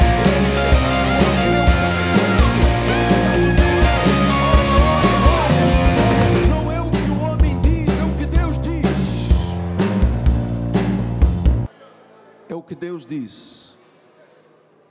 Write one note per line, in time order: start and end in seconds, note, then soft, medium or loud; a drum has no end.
0.00 0.23 A#1 loud
0.00 0.24 A#2 medium
0.00 0.25 F3 medium
0.00 0.25 A#3 medium
0.00 0.16 C#4 medium
0.00 0.16 F4 medium
0.00 0.16 A#4 medium
0.00 kick loud
0.00 ride medium
0.24 0.70 C#2 medium
0.24 0.72 C#3 medium
0.24 0.72 G#3 medium
0.24 0.63 C#4 medium
0.24 0.73 C#4 medium
0.24 0.63 G#4 medium
0.24 0.63 C#5 medium
0.24 snare loud
0.24 ride medium
0.24 cowbell medium
0.48 ride medium
0.57 0.72 F5 medium
0.72 1.17 C2 medium
0.72 1.19 C3 medium
0.72 1.20 G3 loud
0.72 1.11 C4 medium
0.72 1.20 C4 loud
0.72 1.11 G4 medium
0.72 1.11 C5 medium
0.72 0.89 D#5 loud
0.72 kick loud
0.72 ride medium
0.72 cowbell loud
0.91 1.04 F5 medium
0.96 ride medium
1.05 1.20 F5 loud
1.19 1.41 C#2 loud
1.19 1.44 C#3 medium
1.19 1.44 G#3 loud
1.19 1.57 C#4 medium
1.19 1.44 C#4 loud
1.19 1.58 F4 medium
1.19 1.58 A#4 medium
1.19 1.36 D#5 medium
1.19 snare loud
1.19 ride medium
1.19 cowbell medium
1.37 1.51 F5 medium
1.43 1.66 A#1 medium
1.43 1.63 A#2 medium
1.43 1.63 F3 medium
1.43 ride medium
1.53 2.45 F5 loud
1.67 2.12 F2 medium
1.67 2.15 F3 loud
1.67 2.06 C4 medium
1.67 2.15 C4 medium
1.67 2.06 F4 medium
1.67 2.15 F4 loud
1.67 2.06 C5 medium
1.67 kick loud
1.67 ride medium
1.67 cowbell loud
1.91 ride medium
2.14 2.37 G#2 medium
2.14 2.39 G#3 medium
2.14 2.53 C#4 medium
2.14 2.39 D#4 medium
2.14 2.53 F4 medium
2.14 2.39 G#4 loud
2.14 2.53 A#4 medium
2.14 snare loud
2.14 ride loud
2.14 cowbell medium
2.39 2.61 A#1 medium
2.39 2.62 A#2 loud
2.39 2.63 F3 loud
2.39 2.63 A#3 medium
2.39 kick loud
2.39 ride medium
2.61 3.30 A#1 medium
2.61 3.34 A#2 loud
2.61 3.34 F3 loud
2.61 3.34 A#3 loud
2.61 3.00 C#4 medium
2.61 3.00 F4 medium
2.61 3.01 A#4 medium
2.61 kick loud
2.61 ride loud
2.61 cowbell loud
2.86 3.80 G#5 loud
2.86 ride medium
3.09 3.48 C#4 medium
3.09 3.48 F4 medium
3.09 3.49 C5 medium
3.09 snare loud
3.09 ride medium
3.09 cowbell medium
3.33 3.56 A#1 medium
3.33 3.54 A#2 medium
3.33 3.54 F3 medium
3.33 ride medium
3.57 3.80 F2 loud
3.57 3.82 F3 loud
3.57 3.82 C4 loud
3.57 3.96 C#4 medium
3.57 3.96 F4 medium
3.57 3.82 F4 loud
3.57 3.96 A#4 medium
3.57 kick loud
3.57 ride loud
3.57 cowbell medium
3.82 4.04 A#1 medium
3.82 4.05 A#2 medium
3.82 4.06 F3 medium
3.82 4.06 A#3 loud
3.82 3.97 F5 loud
3.82 kick loud
3.82 ride medium
3.97 4.30 D#5 medium
4.05 4.49 C#2 loud
4.05 4.52 C#3 medium
4.05 4.53 G#3 loud
4.05 4.43 C#4 medium
4.05 4.53 C#4 medium
4.05 4.44 G#4 medium
4.05 4.44 C#5 medium
4.05 snare loud
4.05 ride loud
4.05 cowbell medium
4.30 5.45 C#5 loud
4.30 ride medium
4.52 4.75 C#2 medium
4.52 4.76 C#3 loud
4.52 4.77 G#3 loud
4.52 4.91 C#4 medium
4.52 4.77 C#4 loud
4.52 4.91 F4 medium
4.52 4.91 A#4 medium
4.52 kick loud
4.52 ride medium
4.52 cowbell medium
4.78 5.00 D#2 medium
4.78 5.01 D#3 medium
4.78 5.01 A#3 loud
4.78 5.01 D#4 loud
4.78 kick loud
4.78 ride medium
5.01 5.23 A#1 loud
5.01 5.24 A#2 loud
5.01 5.25 F3 loud
5.01 5.25 A#3 loud
5.01 5.39 C#4 medium
5.01 5.39 F4 medium
5.01 5.39 A#4 loud
5.01 snare loud
5.01 ride medium
5.01 cowbell medium
5.25 5.47 C2 medium
5.25 5.49 C3 medium
5.25 5.49 G3 medium
5.25 5.48 C4 loud
5.25 kick loud
5.25 ride medium
5.49 5.94 F2 loud
5.49 5.96 F3 medium
5.49 5.87 C4 medium
5.49 5.96 C4 loud
5.49 5.87 F4 medium
5.49 5.96 F4 loud
5.49 5.87 C5 loud
5.49 high tom medium
5.49 cowbell loud
5.62 high tom medium
5.73 kick medium
5.85 kick medium
5.95 6.41 A#1 medium
5.95 6.43 A#2 medium
5.95 6.44 F3 loud
5.95 6.44 A#3 loud
5.95 6.34 C#4 medium
5.95 6.34 F4 medium
5.95 6.35 A#4 loud
5.95 mid tom medium
5.95 cowbell medium
6.11 mid tom medium
6.21 floor tom loud
6.34 snare medium
6.44 7.12 A#1 medium
6.44 kick loud
6.44 open hi-hat soft
6.92 snare medium
6.92 open hi-hat soft
7.16 7.38 A#1 medium
7.40 7.62 F2 medium
7.40 kick medium
7.40 open hi-hat soft
7.64 7.86 A#1 medium
7.64 kick loud
7.87 8.32 C#2 medium
7.87 snare medium
7.87 open hi-hat soft
8.35 8.80 C2 medium
8.35 kick medium
8.35 open hi-hat soft
8.83 9.06 C#2 medium
8.83 snare loud
8.83 open hi-hat soft
9.07 9.30 A#1 medium
9.30 9.75 F2 medium
9.30 kick medium
9.30 open hi-hat soft
9.77 10.01 G#2 medium
9.77 snare loud
9.77 open hi-hat medium
10.02 10.25 A#1 medium
10.02 kick medium
10.26 10.95 A#1 medium
10.26 kick medium
10.26 open hi-hat soft
10.74 snare medium
10.74 open hi-hat soft
10.99 11.21 A#1 medium
11.22 11.45 F2 medium
11.22 kick loud
11.22 open hi-hat soft
11.46 11.66 A#1 medium
11.46 kick loud